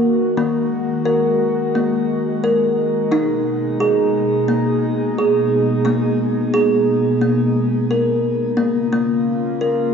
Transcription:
0.00 0.34 D#3 medium
0.00 3.07 D#3 medium
0.00 0.35 A#3 medium
0.00 3.07 F#4 medium
0.00 0.38 A#4 medium
0.37 3.07 D#3 medium
0.37 8.55 G#3 medium
0.37 1.06 A#3 medium
1.05 1.74 A#4 medium
1.75 2.43 A#3 medium
2.44 3.12 A#4 medium
3.11 8.55 B2 medium
3.11 5.81 G#3 medium
3.11 3.80 D#4 medium
3.11 8.55 D#4 medium
3.80 4.49 G#4 medium
4.48 5.17 A#3 medium
5.18 5.86 G#4 medium
5.85 8.54 G#3 medium
5.85 6.54 A#3 medium
6.54 7.22 G#4 medium
7.21 7.90 A#3 medium
7.91 8.59 A#4 medium
8.57 9.93 C#3 medium
8.57 8.91 A#3 medium
8.57 9.93 A#3 medium
8.57 9.93 F4 medium
8.93 9.61 A#3 medium
9.61 9.93 A#4 medium

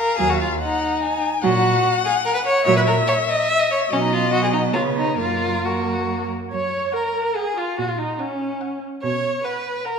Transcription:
0.00 0.17 A#4 medium
0.00 0.59 F5 medium
0.18 0.53 D#2 medium
0.18 0.37 F#3 medium
0.18 0.31 G#4 medium
0.30 0.40 F#4 medium
0.41 0.49 F4 medium
0.60 1.22 D#4 medium
0.60 1.01 F#5 medium
1.03 1.43 G#5 medium
1.42 1.77 A#2 medium
1.42 1.62 F#3 medium
1.42 2.01 F#4 medium
1.42 2.64 F#5 medium
2.05 2.13 G#4 medium
2.25 2.34 A#4 loud
2.35 2.39 B4 medium
2.45 2.65 C#5 loud
2.65 3.01 A#2 medium
2.65 2.85 F#3 medium
2.65 2.76 C#5 loud
2.65 3.92 E5 medium
2.77 2.81 B4 medium
2.87 2.95 A#4 medium
3.07 3.15 C#5 loud
3.29 3.51 D#5 medium
3.49 3.61 E5 loud
3.59 3.70 D#5 medium
3.72 3.80 C#5 medium
3.90 4.77 B2 medium
3.90 4.29 F#3 medium
3.90 3.96 C#4 medium
3.90 4.74 D#5 medium
4.01 4.14 D#4 medium
4.13 4.32 F4 medium
4.31 4.75 F#3 medium
4.31 4.42 F#4 medium
4.43 4.47 G#4 medium
4.53 4.61 D#4 medium
4.73 5.19 C#3 medium
4.73 5.19 B3 medium
4.73 4.82 F4 medium
4.73 5.17 C#5 medium
4.97 5.19 D#4 medium
5.17 6.29 F#2 medium
5.17 5.62 A#3 medium
5.17 5.67 F4 medium
5.17 6.26 A#4 medium
5.63 6.29 A#3 medium
5.63 6.30 F#4 medium
6.50 6.85 F#2 medium
6.50 6.94 C#5 medium
6.50 6.92 C#5 medium
6.92 7.37 A#4 medium
6.92 7.24 F#5 medium
7.35 7.56 G#4 medium
7.35 7.60 G#4 medium
7.35 7.67 F#5 medium
7.56 7.77 F4 medium
7.56 7.78 F4 medium
7.78 8.11 A#2 medium
7.78 7.87 F#4 medium
7.78 7.90 F#4 medium
7.88 7.92 F4 soft
7.88 8.00 F4 medium
7.98 8.21 D#4 medium
7.98 8.19 D#4 medium
8.19 8.81 C#4 medium
8.19 8.82 C#4 medium
8.19 8.50 F#5 medium
8.61 8.92 F#5 medium
9.02 9.36 B2 medium
9.02 9.45 C#5 medium
9.02 9.41 C#5 medium
9.44 9.86 B4 medium
9.44 9.75 F#5 medium
9.85 9.99 A#4 medium
9.85 9.99 F#5 medium

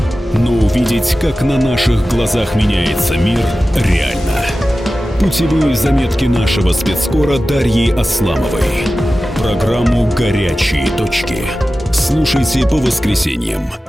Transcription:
0.00 0.58 F1 loud
0.00 3.82 F3 medium
0.00 3.82 F4 medium
0.00 3.82 G#4 medium
0.00 3.82 C5 medium
0.00 1.84 D#5 medium
0.11 closed hi-hat medium
0.61 1.09 F1 loud
0.61 kick medium
0.61 closed hi-hat medium
0.69 closed hi-hat medium
0.78 closed hi-hat medium
0.86 snare loud
0.86 closed hi-hat medium
1.11 1.83 F1 loud
1.11 kick medium
1.36 closed hi-hat medium
1.61 closed hi-hat medium
1.86 2.10 F1 loud
1.86 3.84 F5 medium
1.86 kick loud
1.86 closed hi-hat medium
2.11 2.59 F1 loud
2.11 closed hi-hat medium
2.61 3.12 F1 loud
2.61 kick medium
2.61 closed hi-hat medium
2.73 closed hi-hat soft
2.86 snare loud
2.86 closed hi-hat medium
3.11 3.59 G#1 loud
3.36 closed hi-hat medium
3.61 3.85 F1 loud
3.61 kick loud
3.61 closed hi-hat medium
3.67 closed hi-hat medium
3.74 closed hi-hat medium
3.80 closed hi-hat medium
3.86 4.58 A#1 loud
3.86 7.82 A#3 medium
3.86 13.23 F4 medium
3.86 11.82 G#4 medium
3.86 11.82 A#4 medium
3.86 7.82 C#5 medium
3.86 kick loud
3.86 closed hi-hat medium
3.86 downlifter medium
4.11 closed hi-hat medium
4.36 4.60 F5 medium
4.61 5.09 A#1 loud
4.61 5.57 C#5 medium
4.61 kick medium
4.61 closed hi-hat medium
4.69 closed hi-hat medium
4.78 closed hi-hat medium
4.86 snare loud
4.86 closed hi-hat medium
5.11 5.83 A#1 loud
5.11 kick medium
5.24 cross-stick medium
5.36 closed hi-hat medium
5.61 5.85 D#5 medium
5.61 closed hi-hat medium
5.86 6.10 A#1 loud
5.86 7.32 F5 loud
5.86 kick loud
5.86 closed hi-hat medium
6.11 6.50 A#1 loud
6.11 closed hi-hat medium
6.49 6.60 A#2 loud
6.61 7.09 A#1 loud
6.61 kick loud
6.61 closed hi-hat medium
6.69 closed hi-hat medium
6.78 closed hi-hat medium
6.86 snare loud
6.86 closed hi-hat medium
7.11 7.59 A#1 loud
7.11 kick medium
7.24 cross-stick medium
7.36 closed hi-hat medium
7.61 7.85 A#1 loud
7.61 closed hi-hat medium
7.86 8.58 F1 loud
7.86 11.82 F3 medium
7.86 9.84 D#5 medium
7.86 kick loud
7.86 closed hi-hat medium
8.11 closed hi-hat medium
8.36 8.60 D#5 medium
8.61 9.09 F1 loud
8.61 9.57 C5 medium
8.61 kick loud
8.61 closed hi-hat medium
8.69 closed hi-hat medium
8.78 closed hi-hat medium
8.86 snare loud
8.86 closed hi-hat medium
9.11 9.83 F1 loud
9.11 kick medium
9.24 cross-stick medium
9.36 closed hi-hat medium
9.61 9.85 C#5 medium
9.61 closed hi-hat medium
9.86 10.10 F1 loud
9.86 10.82 D#5 loud
9.86 11.84 F5 medium
9.86 kick loud
9.86 closed hi-hat medium
10.11 10.59 F1 loud
10.11 closed hi-hat medium
10.61 11.13 F1 loud
10.61 kick loud
10.61 cross-stick medium
10.61 closed hi-hat medium
10.74 closed hi-hat soft
10.86 snare loud
10.86 closed hi-hat medium
11.11 11.59 G#1 loud
11.24 cross-stick loud
11.36 closed hi-hat medium
11.48 cross-stick medium
11.61 11.85 F1 loud
11.61 11.85 C5 medium
11.61 kick loud
11.61 closed hi-hat soft
11.67 closed hi-hat medium
11.74 closed hi-hat medium
11.80 closed hi-hat medium
11.86 12.58 A#1 loud
11.86 13.23 A#3 medium
11.86 13.23 G#4 medium
11.86 13.23 A#4 medium
11.86 13.23 C#5 medium
11.86 kick loud
11.86 closed hi-hat medium
12.11 closed hi-hat medium
12.36 12.60 F5 medium
12.61 13.09 A#1 loud
12.61 13.23 C#5 medium
12.61 kick loud
12.61 closed hi-hat medium
12.69 closed hi-hat medium
12.78 closed hi-hat medium
12.86 snare loud
12.86 closed hi-hat medium
13.11 13.23 A#1 loud
13.11 kick medium

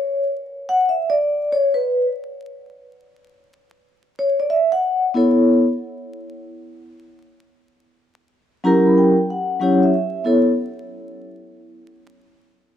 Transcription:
0.00 0.22 C#5 medium
0.69 0.90 F#5 medium
0.89 1.11 E5 medium
1.10 1.54 D5 loud
1.52 1.75 C#5 medium
1.74 2.04 B4 medium
4.19 4.41 C#5 medium
4.40 4.50 D5 medium
4.50 4.70 E5 medium
4.72 5.02 F#5 medium
5.14 5.63 B3 medium
5.14 5.64 E4 medium
5.14 5.64 A4 medium
5.14 5.65 C#5 medium
8.64 9.14 F#3 medium
8.64 9.14 C#4 medium
8.64 9.14 E4 medium
8.64 9.14 G4 medium
8.64 9.15 A#4 medium
8.64 8.85 A#5 medium
8.86 8.97 B5 medium
8.97 9.27 G5 medium
9.30 9.60 F#5 medium
9.60 9.86 F#3 medium
9.60 9.87 C#4 medium
9.60 9.87 E4 medium
9.60 9.87 G4 medium
9.60 9.88 C#5 medium
9.60 9.81 F#5 medium
9.83 9.93 E5 medium
9.94 10.24 E5 medium
10.24 10.50 B3 medium
10.24 10.51 E4 medium
10.24 10.51 A4 medium
10.24 10.52 C#5 medium

